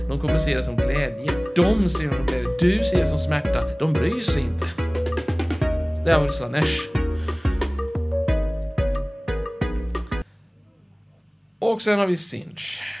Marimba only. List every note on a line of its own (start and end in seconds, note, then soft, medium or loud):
0.28 0.40 D#5 loud
0.79 0.90 C#5 medium
1.29 1.40 B4 medium
2.45 2.57 B4 medium
2.79 2.90 C#5 medium
2.95 3.07 D#5 loud
3.45 3.57 C#5 medium
3.95 4.07 A#4 medium
4.95 5.42 B4 medium
5.62 5.74 D#5 medium
6.12 6.24 C#5 medium
6.62 6.74 A#4 medium
7.78 7.90 A#4 medium
8.12 8.24 C#5 medium
8.28 8.40 D#5 medium
8.78 8.90 C#5 medium
9.28 9.40 A#4 medium